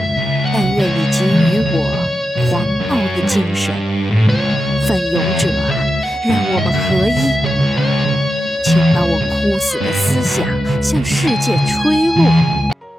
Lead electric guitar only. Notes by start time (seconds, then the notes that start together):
Already playing: E5
0.45 F#5
0.80 C#5
4.29 C#5
5.71 E5
6.03 F#5
6.58 E5
7.46 C#5
7.78 C#5
9.76 B4
11.28 G#5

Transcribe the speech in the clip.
但愿你给予我狂暴的精神。奋勇者啊，让我们合一！请把我枯死的思想向世界吹落，